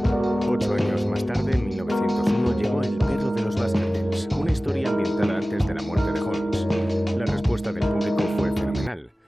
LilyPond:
<<
  \new Staff \with { instrumentName = "Tine electric piano" } { \time 4/4 \key fis \mixolydian \tempo 4 = 81 <gis b fis' ais'>2~ <gis b fis' ais'>8 <gis b fis' ais'>4. | <gis dis' e' ais'>2~ <gis dis' e' ais'>8 <gis dis' e' ais'>4. | <gis dis' e' ais'>2~ <gis dis' e' ais'>8 <gis dis' e' ais'>4. | }
  \new Staff \with { instrumentName = "Slap bass" } { \clef bass \time 4/4 \key fis \mixolydian r8. gis,8. r16 gis,,16 r4 r16 dis,16 gis,16 r16 | fis,,16 r8 fis,8. r16 fis,,16 r16 fis,16 r4 fis,,16 r16 | r8. fis,8. r16 fis,,16 r4 r16 cis,16 cis,16 cis,16 | }
  \new DrumStaff \with { instrumentName = "Drums" } \drummode { \time 4/4 <hh bd tamb>16 tamb16 hh16 <hh tamb>16 <hh sn tamb>16 <hh tamb>16 hh16 <hh tamb>16 <hh bd tamb>16 tamb16 hh16 <hh tamb>16 <hh sn tamb>16 <hh tamb>16 hh16 <hh tamb>16 | <hh bd tamb>16 tamb16 hh16 <hh tamb>16 <hh sn tamb>16 <hh tamb>16 hh16 <hh tamb>16 <hh bd tamb>16 tamb16 hh16 <hh tamb>16 <hh sn tamb>16 <hh tamb>16 <hh bd>16 <hh tamb>16 | <hh bd tamb>16 <hh tamb>16 hh16 <hh tamb>16 <hh sn tamb>16 <hh tamb>16 hh16 <hh tamb>16 <hh bd tamb>16 <hh tamb>16 <hh bd>16 <hh tamb>16 <hh sn tamb>16 <hh tamb>16 hh16 <hh tamb>16 | }
>>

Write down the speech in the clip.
Ocho años más tarde, en 1901, llegó El perro de los Baskervilles, una historia ambientada antes de la muerte de Holmes. La respuesta del público fue fenomenal.